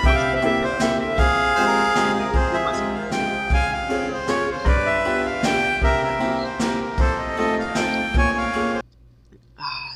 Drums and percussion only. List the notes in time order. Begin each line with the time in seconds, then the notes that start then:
0.03 kick, closed hi-hat
0.42 closed hi-hat
0.80 snare, closed hi-hat
1.18 kick, closed hi-hat
1.57 closed hi-hat
1.95 snare, closed hi-hat
2.33 kick, ride
2.73 ride
3.11 snare, ride
3.50 kick, ride
3.90 ride
4.27 snare, ride
4.66 kick, ride
5.05 ride
5.43 snare, ride
5.81 kick, ride
6.20 ride
6.59 snare, ride
6.97 kick, ride
7.37 ride
7.75 snare, ride
8.14 kick, ride
8.53 ride